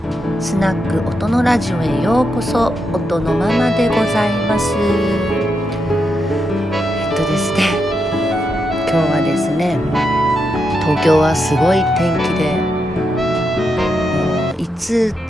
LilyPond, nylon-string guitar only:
\new Staff \with { instrumentName = "Nylon-string guitar" } { \time 4/4 \key b \dorian \tempo 4 = 149 << { <e a d'>8 <e a d'>4. <e a d'>4 r8 <e a d'>8~ | <e a d'>8 <e a d'>4. <e a d'>4 <e a d'>8 r8 | <b d' gis'>4 r8 <b d' gis'>4. <b d' gis'>8 r8 | <cis' e' gis'>8 r8 <cis' e' gis'>4 r8 <cis' e' gis'>4 <d' e' a'>8~ |
<d' e' a'>4. <d' e' a'>4. <d' fis' gis'>4 | <gis cis' e'>4 r8 <gis cis' e'>4. <g cis' e'>8 r8 | <a d' fis'>8 <a d' fis'>4. <a d' fis'>4. r8 | <a d' fis'>4. r8 <a d' fis'>4 <a d' fis'>8 r8 |
<a dis' fis'>4 r8 <a dis' fis'>4. <a dis' fis'>8 r8 | } \\ { b,2 fis,2 | b,2 fis,2 | e2 b,2 | a2 e2 |
g2 g4 r4 | a,2 e4 r4 | b,2 fis2 | b,2 fis2 |
b,2 fis2 | } >> }